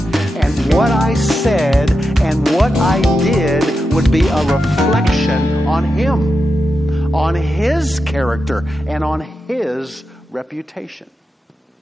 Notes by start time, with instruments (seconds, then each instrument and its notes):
Already playing: fm electric piano F3 A3 B3 E4 G4
0.13 slap bass G2, snare, clap
0.28 closed hi-hat
0.42 slap bass D2, kick, open hi-hat
0.57 slap bass B1, snare, closed hi-hat
0.69 slap bass C2, fm electric piano E3 A#3 C4 C#4 G4, kick, closed hi-hat
0.86 snare, closed hi-hat
1.01 closed hi-hat
1.15 slap bass C#2, closed hi-hat
1.29 snare, clap
1.44 slap bass C2, closed hi-hat
1.58 slap bass C3, closed hi-hat
1.73 kick, closed hi-hat
1.88 slap bass C2, kick, closed hi-hat
2.03 closed hi-hat
2.17 slap bass C2, kick, clap, closed hi-hat
2.31 closed hi-hat
2.46 snare, clap
2.60 slap bass C#2, kick, closed hi-hat
2.74 slap bass F1, fm electric piano E3 A#3 C4 C#4 E4, open hi-hat
2.89 slap bass G1, snare, closed hi-hat
3.03 slap bass F1, fm electric piano F3 A3 C4 E4 G4, kick, closed hi-hat
3.19 snare, closed hi-hat
3.33 slap bass F1, closed hi-hat
3.47 closed hi-hat
3.62 snare, clap
3.77 closed hi-hat
3.91 slap bass F1, open hi-hat
4.06 kick, closed hi-hat
4.20 slap bass E1, kick, snare
4.35 snare
4.49 slap bass G1, fm electric piano F5, clap
4.64 high tom
4.77 slap bass D#2, fm electric piano F#3 A#3 C#4 D#4 A#4 F#5, clap
4.93 mid tom
5.04 slap bass D2, fm electric piano F3 A3 C4 D4, kick, clap, crash
5.09 fm electric piano A4